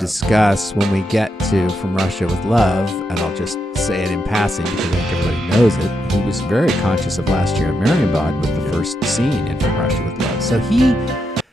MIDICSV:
0, 0, Header, 1, 5, 480
1, 0, Start_track
1, 0, Key_signature, -1, "major"
1, 0, Tempo, 586510
1, 190, Time_signature, 4, 2, 24, 8
1, 9335, End_track
2, 0, Start_track
2, 0, Title_t, "Electric slide guitar"
2, 0, Program_c, 0, 29
2, 7885, Note_on_c, 0, 69, 64
2, 8109, Note_off_c, 0, 69, 0
2, 8119, Note_on_c, 0, 69, 57
2, 8339, Note_off_c, 0, 69, 0
2, 8355, Note_on_c, 0, 69, 69
2, 8577, Note_off_c, 0, 69, 0
2, 8597, Note_on_c, 0, 74, 73
2, 8826, Note_off_c, 0, 74, 0
2, 8845, Note_on_c, 0, 74, 93
2, 9070, Note_off_c, 0, 74, 0
2, 9084, Note_on_c, 0, 74, 76
2, 9311, Note_off_c, 0, 74, 0
2, 9335, End_track
3, 0, Start_track
3, 0, Title_t, "Steel-string acoustic guitar"
3, 0, Program_c, 1, 25
3, 186, Note_on_c, 1, 53, 79
3, 190, Note_on_c, 1, 57, 76
3, 195, Note_on_c, 1, 60, 87
3, 197, Note_on_c, 1, 65, 75
3, 205, Note_on_c, 1, 69, 87
3, 408, Note_off_c, 1, 69, 0
3, 418, Note_on_c, 1, 69, 49
3, 422, Note_off_c, 1, 65, 0
3, 429, Note_off_c, 1, 53, 0
3, 431, Note_off_c, 1, 57, 0
3, 432, Note_on_c, 1, 65, 47
3, 433, Note_off_c, 1, 60, 0
3, 448, Note_on_c, 1, 60, 42
3, 651, Note_off_c, 1, 60, 0
3, 655, Note_on_c, 1, 57, 53
3, 661, Note_on_c, 1, 60, 50
3, 664, Note_off_c, 1, 65, 0
3, 666, Note_off_c, 1, 69, 0
3, 674, Note_on_c, 1, 65, 53
3, 684, Note_on_c, 1, 69, 58
3, 879, Note_off_c, 1, 69, 0
3, 889, Note_on_c, 1, 69, 47
3, 898, Note_off_c, 1, 65, 0
3, 905, Note_off_c, 1, 57, 0
3, 905, Note_off_c, 1, 60, 0
3, 908, Note_on_c, 1, 65, 41
3, 915, Note_on_c, 1, 60, 41
3, 1142, Note_off_c, 1, 69, 0
3, 1143, Note_off_c, 1, 60, 0
3, 1143, Note_on_c, 1, 53, 77
3, 1146, Note_off_c, 1, 65, 0
3, 1149, Note_on_c, 1, 57, 79
3, 1153, Note_on_c, 1, 60, 73
3, 1156, Note_on_c, 1, 65, 85
3, 1161, Note_on_c, 1, 69, 79
3, 1369, Note_off_c, 1, 69, 0
3, 1379, Note_on_c, 1, 69, 49
3, 1381, Note_off_c, 1, 65, 0
3, 1390, Note_off_c, 1, 53, 0
3, 1391, Note_on_c, 1, 65, 48
3, 1392, Note_off_c, 1, 57, 0
3, 1394, Note_off_c, 1, 60, 0
3, 1406, Note_on_c, 1, 60, 39
3, 1620, Note_off_c, 1, 60, 0
3, 1620, Note_on_c, 1, 57, 60
3, 1627, Note_off_c, 1, 65, 0
3, 1628, Note_off_c, 1, 69, 0
3, 1630, Note_on_c, 1, 60, 53
3, 1637, Note_on_c, 1, 65, 62
3, 1645, Note_on_c, 1, 69, 61
3, 1851, Note_off_c, 1, 69, 0
3, 1861, Note_on_c, 1, 69, 55
3, 1869, Note_off_c, 1, 57, 0
3, 1870, Note_off_c, 1, 65, 0
3, 1874, Note_off_c, 1, 60, 0
3, 1879, Note_on_c, 1, 65, 47
3, 1889, Note_on_c, 1, 60, 44
3, 2108, Note_on_c, 1, 55, 77
3, 2110, Note_off_c, 1, 69, 0
3, 2114, Note_off_c, 1, 60, 0
3, 2117, Note_on_c, 1, 62, 82
3, 2118, Note_off_c, 1, 65, 0
3, 2121, Note_on_c, 1, 67, 88
3, 2122, Note_on_c, 1, 72, 90
3, 2336, Note_off_c, 1, 72, 0
3, 2346, Note_on_c, 1, 72, 46
3, 2353, Note_off_c, 1, 55, 0
3, 2356, Note_off_c, 1, 67, 0
3, 2358, Note_off_c, 1, 62, 0
3, 2365, Note_on_c, 1, 67, 41
3, 2375, Note_on_c, 1, 62, 43
3, 2584, Note_on_c, 1, 55, 61
3, 2587, Note_off_c, 1, 62, 0
3, 2593, Note_off_c, 1, 72, 0
3, 2596, Note_off_c, 1, 67, 0
3, 2597, Note_on_c, 1, 62, 58
3, 2606, Note_on_c, 1, 67, 57
3, 2612, Note_on_c, 1, 72, 64
3, 2823, Note_off_c, 1, 72, 0
3, 2832, Note_off_c, 1, 55, 0
3, 2833, Note_on_c, 1, 72, 46
3, 2838, Note_off_c, 1, 62, 0
3, 2839, Note_off_c, 1, 67, 0
3, 2849, Note_on_c, 1, 67, 51
3, 2862, Note_on_c, 1, 62, 42
3, 3068, Note_off_c, 1, 62, 0
3, 3068, Note_on_c, 1, 55, 76
3, 3075, Note_off_c, 1, 67, 0
3, 3076, Note_off_c, 1, 72, 0
3, 3078, Note_on_c, 1, 62, 92
3, 3085, Note_on_c, 1, 67, 79
3, 3090, Note_on_c, 1, 72, 87
3, 3308, Note_off_c, 1, 72, 0
3, 3314, Note_off_c, 1, 55, 0
3, 3318, Note_on_c, 1, 72, 53
3, 3319, Note_off_c, 1, 62, 0
3, 3320, Note_off_c, 1, 67, 0
3, 3330, Note_on_c, 1, 67, 47
3, 3347, Note_on_c, 1, 62, 43
3, 3559, Note_off_c, 1, 72, 0
3, 3563, Note_on_c, 1, 55, 52
3, 3565, Note_off_c, 1, 67, 0
3, 3567, Note_off_c, 1, 62, 0
3, 3577, Note_on_c, 1, 62, 62
3, 3586, Note_on_c, 1, 67, 68
3, 3588, Note_on_c, 1, 72, 67
3, 3797, Note_off_c, 1, 72, 0
3, 3801, Note_off_c, 1, 55, 0
3, 3806, Note_on_c, 1, 72, 50
3, 3808, Note_off_c, 1, 62, 0
3, 3809, Note_off_c, 1, 67, 0
3, 3819, Note_on_c, 1, 67, 46
3, 3830, Note_on_c, 1, 62, 37
3, 4042, Note_on_c, 1, 53, 82
3, 4043, Note_off_c, 1, 72, 0
3, 4047, Note_off_c, 1, 62, 0
3, 4049, Note_off_c, 1, 67, 0
3, 4050, Note_on_c, 1, 57, 75
3, 4050, Note_on_c, 1, 60, 78
3, 4058, Note_on_c, 1, 65, 85
3, 4064, Note_on_c, 1, 72, 91
3, 4272, Note_off_c, 1, 72, 0
3, 4281, Note_off_c, 1, 53, 0
3, 4281, Note_on_c, 1, 72, 53
3, 4284, Note_off_c, 1, 65, 0
3, 4285, Note_off_c, 1, 57, 0
3, 4285, Note_off_c, 1, 60, 0
3, 4294, Note_on_c, 1, 65, 50
3, 4309, Note_on_c, 1, 60, 40
3, 4516, Note_off_c, 1, 60, 0
3, 4516, Note_on_c, 1, 53, 78
3, 4517, Note_off_c, 1, 65, 0
3, 4519, Note_on_c, 1, 57, 87
3, 4520, Note_off_c, 1, 72, 0
3, 4526, Note_on_c, 1, 60, 79
3, 4527, Note_on_c, 1, 65, 84
3, 4532, Note_on_c, 1, 72, 86
3, 4739, Note_off_c, 1, 72, 0
3, 4748, Note_on_c, 1, 72, 54
3, 4751, Note_off_c, 1, 65, 0
3, 4757, Note_off_c, 1, 53, 0
3, 4759, Note_off_c, 1, 57, 0
3, 4761, Note_on_c, 1, 65, 54
3, 4762, Note_off_c, 1, 60, 0
3, 4772, Note_on_c, 1, 60, 45
3, 4984, Note_off_c, 1, 60, 0
3, 4984, Note_on_c, 1, 57, 66
3, 4993, Note_on_c, 1, 60, 58
3, 4994, Note_off_c, 1, 72, 0
3, 4995, Note_off_c, 1, 65, 0
3, 5005, Note_on_c, 1, 65, 67
3, 5015, Note_on_c, 1, 72, 75
3, 5216, Note_off_c, 1, 72, 0
3, 5226, Note_on_c, 1, 72, 52
3, 5231, Note_off_c, 1, 57, 0
3, 5233, Note_off_c, 1, 65, 0
3, 5236, Note_off_c, 1, 60, 0
3, 5243, Note_on_c, 1, 65, 47
3, 5252, Note_on_c, 1, 60, 48
3, 5466, Note_on_c, 1, 53, 73
3, 5470, Note_off_c, 1, 60, 0
3, 5472, Note_off_c, 1, 72, 0
3, 5473, Note_off_c, 1, 65, 0
3, 5475, Note_on_c, 1, 57, 75
3, 5480, Note_on_c, 1, 60, 70
3, 5483, Note_on_c, 1, 65, 91
3, 5492, Note_on_c, 1, 72, 87
3, 5692, Note_off_c, 1, 72, 0
3, 5702, Note_on_c, 1, 72, 50
3, 5709, Note_off_c, 1, 65, 0
3, 5711, Note_off_c, 1, 53, 0
3, 5716, Note_off_c, 1, 57, 0
3, 5718, Note_off_c, 1, 60, 0
3, 5718, Note_on_c, 1, 65, 43
3, 5729, Note_on_c, 1, 60, 44
3, 5945, Note_on_c, 1, 55, 70
3, 5948, Note_off_c, 1, 60, 0
3, 5950, Note_off_c, 1, 65, 0
3, 5950, Note_off_c, 1, 72, 0
3, 5952, Note_on_c, 1, 62, 86
3, 5953, Note_on_c, 1, 67, 94
3, 5961, Note_on_c, 1, 72, 85
3, 6174, Note_off_c, 1, 72, 0
3, 6184, Note_on_c, 1, 72, 52
3, 6188, Note_off_c, 1, 67, 0
3, 6190, Note_off_c, 1, 55, 0
3, 6194, Note_off_c, 1, 62, 0
3, 6198, Note_on_c, 1, 67, 46
3, 6211, Note_on_c, 1, 62, 49
3, 6430, Note_off_c, 1, 72, 0
3, 6433, Note_off_c, 1, 62, 0
3, 6435, Note_on_c, 1, 55, 72
3, 6437, Note_off_c, 1, 67, 0
3, 6442, Note_on_c, 1, 62, 81
3, 6445, Note_on_c, 1, 67, 91
3, 6455, Note_on_c, 1, 72, 83
3, 6655, Note_off_c, 1, 72, 0
3, 6665, Note_on_c, 1, 72, 51
3, 6670, Note_off_c, 1, 67, 0
3, 6675, Note_off_c, 1, 55, 0
3, 6679, Note_off_c, 1, 62, 0
3, 6680, Note_on_c, 1, 67, 47
3, 6690, Note_on_c, 1, 62, 44
3, 6908, Note_on_c, 1, 55, 61
3, 6910, Note_off_c, 1, 62, 0
3, 6910, Note_off_c, 1, 72, 0
3, 6914, Note_off_c, 1, 67, 0
3, 6920, Note_on_c, 1, 62, 64
3, 6924, Note_on_c, 1, 67, 63
3, 6933, Note_on_c, 1, 72, 63
3, 7138, Note_off_c, 1, 72, 0
3, 7148, Note_on_c, 1, 72, 57
3, 7151, Note_off_c, 1, 55, 0
3, 7153, Note_off_c, 1, 67, 0
3, 7157, Note_off_c, 1, 62, 0
3, 7162, Note_on_c, 1, 67, 47
3, 7173, Note_on_c, 1, 62, 46
3, 7387, Note_on_c, 1, 55, 78
3, 7388, Note_off_c, 1, 62, 0
3, 7389, Note_off_c, 1, 67, 0
3, 7391, Note_off_c, 1, 72, 0
3, 7398, Note_on_c, 1, 62, 86
3, 7398, Note_on_c, 1, 67, 86
3, 7409, Note_on_c, 1, 72, 92
3, 7616, Note_off_c, 1, 72, 0
3, 7626, Note_on_c, 1, 72, 56
3, 7630, Note_off_c, 1, 55, 0
3, 7633, Note_off_c, 1, 67, 0
3, 7635, Note_off_c, 1, 62, 0
3, 7642, Note_on_c, 1, 67, 52
3, 7649, Note_on_c, 1, 62, 42
3, 7867, Note_on_c, 1, 45, 88
3, 7870, Note_off_c, 1, 72, 0
3, 7870, Note_on_c, 1, 53, 83
3, 7871, Note_off_c, 1, 62, 0
3, 7875, Note_on_c, 1, 60, 89
3, 7878, Note_off_c, 1, 67, 0
3, 7879, Note_on_c, 1, 57, 89
3, 7884, Note_on_c, 1, 65, 90
3, 7884, Note_on_c, 1, 72, 92
3, 8096, Note_off_c, 1, 72, 0
3, 8105, Note_off_c, 1, 65, 0
3, 8106, Note_on_c, 1, 72, 55
3, 8110, Note_off_c, 1, 45, 0
3, 8111, Note_off_c, 1, 53, 0
3, 8114, Note_off_c, 1, 60, 0
3, 8115, Note_on_c, 1, 65, 52
3, 8116, Note_off_c, 1, 57, 0
3, 8125, Note_on_c, 1, 60, 50
3, 8131, Note_on_c, 1, 57, 41
3, 8339, Note_on_c, 1, 45, 74
3, 8340, Note_off_c, 1, 57, 0
3, 8344, Note_off_c, 1, 60, 0
3, 8346, Note_off_c, 1, 65, 0
3, 8348, Note_on_c, 1, 53, 76
3, 8349, Note_off_c, 1, 72, 0
3, 8349, Note_on_c, 1, 57, 82
3, 8354, Note_on_c, 1, 60, 91
3, 8356, Note_on_c, 1, 65, 84
3, 8359, Note_on_c, 1, 72, 77
3, 8565, Note_off_c, 1, 72, 0
3, 8572, Note_off_c, 1, 65, 0
3, 8575, Note_on_c, 1, 72, 50
3, 8582, Note_off_c, 1, 60, 0
3, 8582, Note_on_c, 1, 65, 47
3, 8585, Note_off_c, 1, 45, 0
3, 8589, Note_off_c, 1, 57, 0
3, 8590, Note_off_c, 1, 53, 0
3, 8592, Note_on_c, 1, 60, 49
3, 8599, Note_on_c, 1, 57, 43
3, 8812, Note_off_c, 1, 57, 0
3, 8821, Note_on_c, 1, 57, 57
3, 8824, Note_off_c, 1, 72, 0
3, 8825, Note_off_c, 1, 60, 0
3, 8827, Note_off_c, 1, 65, 0
3, 8835, Note_on_c, 1, 60, 64
3, 8844, Note_on_c, 1, 65, 64
3, 8854, Note_on_c, 1, 72, 66
3, 9057, Note_off_c, 1, 72, 0
3, 9065, Note_off_c, 1, 65, 0
3, 9066, Note_on_c, 1, 72, 59
3, 9067, Note_off_c, 1, 57, 0
3, 9073, Note_off_c, 1, 60, 0
3, 9075, Note_on_c, 1, 65, 52
3, 9089, Note_on_c, 1, 60, 48
3, 9095, Note_on_c, 1, 57, 47
3, 9305, Note_off_c, 1, 57, 0
3, 9305, Note_on_c, 1, 45, 79
3, 9308, Note_off_c, 1, 60, 0
3, 9309, Note_off_c, 1, 72, 0
3, 9310, Note_on_c, 1, 53, 80
3, 9311, Note_off_c, 1, 65, 0
3, 9335, Note_off_c, 1, 45, 0
3, 9335, Note_off_c, 1, 53, 0
3, 9335, End_track
4, 0, Start_track
4, 0, Title_t, "Fingered electric bass"
4, 0, Program_c, 2, 33
4, 4034, Note_on_c, 2, 29, 87
4, 4414, Note_off_c, 2, 29, 0
4, 4510, Note_on_c, 2, 36, 81
4, 5268, Note_off_c, 2, 36, 0
4, 5474, Note_on_c, 2, 29, 79
4, 5664, Note_off_c, 2, 29, 0
4, 5718, Note_on_c, 2, 29, 84
4, 5906, Note_off_c, 2, 29, 0
4, 5946, Note_on_c, 2, 31, 79
4, 6327, Note_off_c, 2, 31, 0
4, 6434, Note_on_c, 2, 38, 83
4, 7189, Note_off_c, 2, 38, 0
4, 7380, Note_on_c, 2, 31, 84
4, 7574, Note_off_c, 2, 31, 0
4, 7623, Note_on_c, 2, 31, 87
4, 7816, Note_off_c, 2, 31, 0
4, 7860, Note_on_c, 2, 33, 85
4, 8243, Note_off_c, 2, 33, 0
4, 8340, Note_on_c, 2, 36, 81
4, 9100, Note_off_c, 2, 36, 0
4, 9306, Note_on_c, 2, 33, 79
4, 9335, Note_off_c, 2, 33, 0
4, 9335, End_track
5, 0, Start_track
5, 0, Title_t, "Drums"
5, 182, Note_on_c, 9, 42, 72
5, 183, Note_on_c, 9, 36, 99
5, 263, Note_off_c, 9, 42, 0
5, 265, Note_off_c, 9, 36, 0
5, 425, Note_on_c, 9, 42, 50
5, 507, Note_off_c, 9, 42, 0
5, 660, Note_on_c, 9, 42, 66
5, 661, Note_on_c, 9, 37, 88
5, 741, Note_off_c, 9, 42, 0
5, 743, Note_off_c, 9, 37, 0
5, 899, Note_on_c, 9, 42, 62
5, 981, Note_off_c, 9, 42, 0
5, 1145, Note_on_c, 9, 42, 69
5, 1147, Note_on_c, 9, 36, 69
5, 1227, Note_off_c, 9, 42, 0
5, 1229, Note_off_c, 9, 36, 0
5, 1383, Note_on_c, 9, 42, 50
5, 1465, Note_off_c, 9, 42, 0
5, 1624, Note_on_c, 9, 42, 76
5, 1626, Note_on_c, 9, 37, 92
5, 1706, Note_off_c, 9, 42, 0
5, 1708, Note_off_c, 9, 37, 0
5, 1872, Note_on_c, 9, 36, 65
5, 1874, Note_on_c, 9, 42, 55
5, 1954, Note_off_c, 9, 36, 0
5, 1956, Note_off_c, 9, 42, 0
5, 2108, Note_on_c, 9, 42, 73
5, 2113, Note_on_c, 9, 36, 99
5, 2190, Note_off_c, 9, 42, 0
5, 2195, Note_off_c, 9, 36, 0
5, 2352, Note_on_c, 9, 42, 57
5, 2433, Note_off_c, 9, 42, 0
5, 2591, Note_on_c, 9, 42, 73
5, 2592, Note_on_c, 9, 37, 87
5, 2672, Note_off_c, 9, 42, 0
5, 2674, Note_off_c, 9, 37, 0
5, 2838, Note_on_c, 9, 42, 49
5, 2920, Note_off_c, 9, 42, 0
5, 3075, Note_on_c, 9, 36, 73
5, 3075, Note_on_c, 9, 42, 68
5, 3156, Note_off_c, 9, 36, 0
5, 3157, Note_off_c, 9, 42, 0
5, 3318, Note_on_c, 9, 42, 51
5, 3400, Note_off_c, 9, 42, 0
5, 3559, Note_on_c, 9, 42, 65
5, 3561, Note_on_c, 9, 37, 102
5, 3641, Note_off_c, 9, 42, 0
5, 3643, Note_off_c, 9, 37, 0
5, 3805, Note_on_c, 9, 38, 44
5, 3887, Note_off_c, 9, 38, 0
5, 3921, Note_on_c, 9, 38, 65
5, 4003, Note_off_c, 9, 38, 0
5, 4032, Note_on_c, 9, 49, 86
5, 4034, Note_on_c, 9, 36, 107
5, 4114, Note_off_c, 9, 49, 0
5, 4116, Note_off_c, 9, 36, 0
5, 4272, Note_on_c, 9, 42, 58
5, 4274, Note_on_c, 9, 36, 75
5, 4354, Note_off_c, 9, 42, 0
5, 4356, Note_off_c, 9, 36, 0
5, 4513, Note_on_c, 9, 42, 73
5, 4515, Note_on_c, 9, 38, 93
5, 4595, Note_off_c, 9, 42, 0
5, 4597, Note_off_c, 9, 38, 0
5, 4754, Note_on_c, 9, 42, 62
5, 4836, Note_off_c, 9, 42, 0
5, 4992, Note_on_c, 9, 42, 80
5, 4994, Note_on_c, 9, 36, 76
5, 5074, Note_off_c, 9, 42, 0
5, 5076, Note_off_c, 9, 36, 0
5, 5232, Note_on_c, 9, 42, 55
5, 5313, Note_off_c, 9, 42, 0
5, 5466, Note_on_c, 9, 42, 75
5, 5467, Note_on_c, 9, 38, 92
5, 5548, Note_off_c, 9, 42, 0
5, 5549, Note_off_c, 9, 38, 0
5, 5708, Note_on_c, 9, 42, 60
5, 5790, Note_off_c, 9, 42, 0
5, 5949, Note_on_c, 9, 42, 81
5, 5951, Note_on_c, 9, 36, 101
5, 6031, Note_off_c, 9, 42, 0
5, 6033, Note_off_c, 9, 36, 0
5, 6188, Note_on_c, 9, 42, 55
5, 6191, Note_on_c, 9, 36, 69
5, 6270, Note_off_c, 9, 42, 0
5, 6273, Note_off_c, 9, 36, 0
5, 6427, Note_on_c, 9, 42, 76
5, 6429, Note_on_c, 9, 38, 97
5, 6509, Note_off_c, 9, 42, 0
5, 6510, Note_off_c, 9, 38, 0
5, 6668, Note_on_c, 9, 42, 57
5, 6750, Note_off_c, 9, 42, 0
5, 6901, Note_on_c, 9, 42, 73
5, 6906, Note_on_c, 9, 36, 74
5, 6983, Note_off_c, 9, 42, 0
5, 6988, Note_off_c, 9, 36, 0
5, 7141, Note_on_c, 9, 42, 52
5, 7223, Note_off_c, 9, 42, 0
5, 7381, Note_on_c, 9, 42, 71
5, 7382, Note_on_c, 9, 38, 98
5, 7462, Note_off_c, 9, 42, 0
5, 7464, Note_off_c, 9, 38, 0
5, 7623, Note_on_c, 9, 42, 60
5, 7705, Note_off_c, 9, 42, 0
5, 7858, Note_on_c, 9, 42, 76
5, 7865, Note_on_c, 9, 36, 114
5, 7939, Note_off_c, 9, 42, 0
5, 7946, Note_off_c, 9, 36, 0
5, 8103, Note_on_c, 9, 42, 60
5, 8105, Note_on_c, 9, 36, 70
5, 8185, Note_off_c, 9, 42, 0
5, 8187, Note_off_c, 9, 36, 0
5, 8349, Note_on_c, 9, 42, 78
5, 8350, Note_on_c, 9, 38, 100
5, 8431, Note_off_c, 9, 42, 0
5, 8432, Note_off_c, 9, 38, 0
5, 8581, Note_on_c, 9, 42, 57
5, 8663, Note_off_c, 9, 42, 0
5, 8822, Note_on_c, 9, 42, 74
5, 8824, Note_on_c, 9, 36, 77
5, 8904, Note_off_c, 9, 42, 0
5, 8905, Note_off_c, 9, 36, 0
5, 9063, Note_on_c, 9, 42, 54
5, 9144, Note_off_c, 9, 42, 0
5, 9300, Note_on_c, 9, 42, 85
5, 9302, Note_on_c, 9, 38, 96
5, 9335, Note_off_c, 9, 38, 0
5, 9335, Note_off_c, 9, 42, 0
5, 9335, End_track
0, 0, End_of_file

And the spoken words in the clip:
discuss when we get to From Russia with Love, and I'll just say it in passing because I think everybody knows it, he was very conscious of last year at Marienbad with the Yeah. first scene in From Russia with Love. So he,